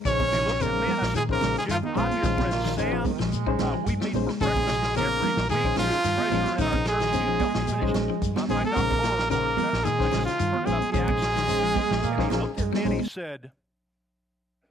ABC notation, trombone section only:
X:1
M:4/4
L:1/16
Q:"Swing 16ths" 1/4=110
K:Bbdor
V:1 name="Trombone section" clef=bass
z16 | z2 B,2 A, F, E, A,8 z | z16 | z6 A,2 A,4- A, z3 |
z16 | z4 A,4 B,2 B,2 A,3 z |]